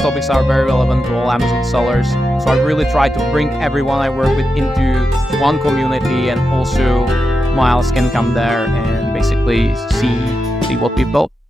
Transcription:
0.00 0.26 D#2 medium
0.00 0.31 C#4 soft
0.00 0.68 F4 medium
0.00 0.31 C#5 loud
0.32 0.62 C#2 medium
0.32 1.11 C#4 medium
0.32 1.41 C5 loud
0.68 0.98 C2 medium
0.68 1.40 F4 medium
1.04 1.33 A#1 medium
1.04 1.38 A#2 medium
1.39 1.83 A#1 medium
1.39 4.23 A#2 medium
1.39 2.10 F4 medium
1.39 2.47 A#4 medium
1.75 2.46 C4 medium
1.93 2.36 C2 medium
2.10 2.81 F4 medium
2.46 2.75 C2 medium
2.46 3.17 C4 medium
2.46 3.18 C5 medium
2.81 3.10 A#1 medium
2.81 3.51 F4 medium
3.17 3.88 A#1 medium
3.17 3.87 C4 medium
3.17 4.26 A#4 medium
3.52 4.23 F4 medium
3.88 4.17 G1 medium
3.88 4.58 C4 medium
4.23 4.67 F1 medium
4.23 4.93 A4 medium
4.23 4.92 A4 medium
4.59 5.29 C4 medium
4.76 5.20 E1 medium
4.94 5.12 G4 medium
5.12 5.63 A4 medium
5.30 5.59 F1 medium
5.30 6.00 C4 medium
5.30 5.68 A4 medium
5.64 6.02 A1 medium
5.64 5.78 G4 medium
5.64 6.35 A4 medium
6.00 6.30 G1 medium
6.00 6.71 C4 medium
6.05 6.74 F4 medium
6.36 6.65 F1 medium
6.36 7.07 A4 medium
6.71 7.01 F1 medium
6.71 7.42 C4 soft
6.71 7.06 F4 medium
7.07 7.51 E1 medium
7.07 10.57 E3 medium
7.07 9.18 E4 medium
7.07 7.78 G4 medium
7.43 8.13 E4 medium
7.61 8.04 E1 medium
7.79 7.96 F4 medium
7.96 8.48 G4 soft
8.13 8.43 F1 medium
8.13 8.84 E4 medium
8.49 9.19 G4 medium
8.67 8.81 F1 medium
8.85 8.99 E1 medium
8.85 9.55 E4 medium
9.02 9.17 E1 medium
9.20 9.49 G1 medium
9.20 9.98 G4 medium
9.55 9.70 G1 medium
9.55 10.26 E4 medium
9.91 10.75 A1 medium
9.91 11.17 A2 medium
9.91 11.17 A4 medium
9.91 kick loud
9.91 crash medium
10.27 10.97 E4 medium
10.27 shaker soft
10.44 shaker medium
10.61 11.17 A4 medium
10.61 snare loud
10.61 shaker medium
10.97 11.17 A1 medium
10.97 11.17 E4 medium
10.97 kick medium
10.97 shaker soft

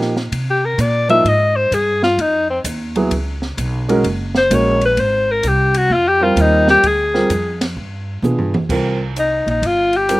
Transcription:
0.00 0.31 A#2 medium
0.00 0.13 F3 medium
0.00 0.14 A#3 medium
0.00 0.14 D#4 medium
0.00 0.14 G4 medium
0.00 snare soft
0.16 snare soft
0.32 0.77 C3 medium
0.32 kick soft
0.32 ride medium
0.50 0.67 G4 medium
0.65 0.82 A#4 medium
0.78 1.24 A#2 medium
0.78 1.10 D5 medium
0.78 kick soft
0.78 hi-hat pedal medium
0.78 ride medium
1.09 1.23 F3 medium
1.09 1.24 A#3 medium
1.09 1.24 D#4 medium
1.09 1.24 F4 medium
1.09 1.30 E5 loud
1.09 ride soft
1.25 1.70 G#2 medium
1.25 1.57 D#5 medium
1.25 kick soft
1.25 ride medium
1.56 1.75 C5 medium
1.71 2.17 G2 medium
1.71 2.03 G#4 medium
1.71 kick soft
1.71 hi-hat pedal medium
1.71 ride medium
2.03 2.22 F4 medium
2.03 snare medium
2.18 2.63 F2 medium
2.18 2.50 D#4 medium
2.18 kick soft
2.18 ride medium
2.50 2.59 C4 medium
2.64 3.10 D#2 medium
2.64 kick soft
2.64 hi-hat pedal medium
2.64 ride medium
2.96 3.10 F#3 medium
2.96 3.10 B3 medium
2.96 3.10 E4 medium
2.96 3.10 G#4 medium
2.96 ride soft
3.10 3.56 C#2 medium
3.10 kick soft
3.10 ride medium
3.42 snare soft
3.57 4.03 B1 medium
3.57 kick soft
3.57 hi-hat pedal soft
3.57 ride medium
3.89 4.03 G#3 medium
3.89 4.03 C#4 medium
3.89 4.03 F#4 medium
3.89 4.03 A#4 medium
3.89 ride medium
4.04 4.49 F#1 medium
4.04 kick soft
4.04 ride medium
4.35 4.56 C5 medium
4.35 snare medium
4.50 4.96 A#1 loud
4.50 4.78 G#3 medium
4.50 4.79 C#4 soft
4.50 4.79 F#4 soft
4.50 4.79 A#4 medium
4.50 4.84 C#5 medium
4.50 kick soft
4.50 hi-hat pedal medium
4.50 ride medium
4.81 ride soft
4.85 5.01 B4 medium
4.97 5.42 G#1 medium
4.97 5.33 C5 loud
4.97 kick soft
4.97 ride medium
5.31 5.49 A#4 medium
5.43 5.89 C2 loud
5.43 kick soft
5.43 hi-hat pedal soft
5.43 ride medium
5.48 5.79 G4 medium
5.74 5.95 F#4 medium
5.74 ride medium
5.90 6.35 F2 medium
5.90 6.10 F4 medium
5.90 kick soft
6.08 6.25 G4 loud
6.21 6.80 G3 medium
6.21 6.80 C4 medium
6.21 6.80 F4 medium
6.21 6.42 F4 medium
6.21 6.81 A#4 medium
6.36 6.82 D#2 loud
6.36 kick soft
6.36 hi-hat pedal soft
6.36 ride medium
6.41 6.70 D#4 medium
6.68 6.89 G4 loud
6.68 snare soft
6.83 7.28 D2 medium
6.83 kick soft
6.83 ride medium
6.88 7.63 G#4 medium
7.14 7.28 G3 medium
7.14 7.28 C4 medium
7.14 7.29 F4 medium
7.14 7.29 A#4 medium
7.14 snare soft
7.30 7.75 F2 medium
7.30 kick soft
7.30 hi-hat pedal medium
7.30 ride medium
7.61 snare medium
7.61 ride medium
7.77 8.22 G2 medium
7.77 kick soft
8.22 8.38 B2 loud
8.22 8.51 B3 soft
8.22 8.51 D4 soft
8.22 8.51 F4 soft
8.22 8.51 G#4 medium
8.22 hi-hat pedal medium
8.22 high tom medium
8.38 8.53 G2 medium
8.38 high tom medium
8.54 8.68 F2 medium
8.54 high tom medium
8.69 9.43 C2 medium
8.69 8.97 G3 medium
8.69 8.97 C4 medium
8.69 8.98 F4 soft
8.69 8.98 A#4 medium
8.69 kick medium
8.69 crash medium
9.16 9.46 D#4 medium
9.16 hi-hat pedal soft
9.16 ride medium
9.46 9.61 A#1 medium
9.46 9.67 D#4 medium
9.46 ride soft
9.62 10.20 G1 medium
9.62 9.98 F4 loud
9.62 kick soft
9.62 ride medium
9.93 10.20 G4 medium
9.93 ride soft
10.09 10.20 G3 medium
10.09 10.20 C4 soft
10.09 10.20 F4 medium
10.09 10.20 A#4 medium
10.09 hi-hat pedal medium
10.09 ride medium

